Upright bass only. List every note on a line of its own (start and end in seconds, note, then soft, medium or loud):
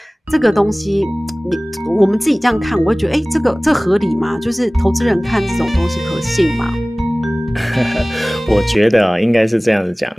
0.27 2.47 D#2 soft
2.51 4.71 D#2 medium
4.75 5.12 D#2 medium
5.24 5.62 A#1 medium
5.74 6.11 D#2 medium
6.24 6.80 A#1 medium
6.98 7.36 D#2 medium
7.48 7.85 A#1 medium
7.98 8.35 D#2 medium
8.47 8.75 A#1 medium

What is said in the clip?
这个东西，你我们自己这样看，我会觉得，哎，这个这合理吗？就是投资人看这种东西可信吗？我觉得啊，应该是这样子讲。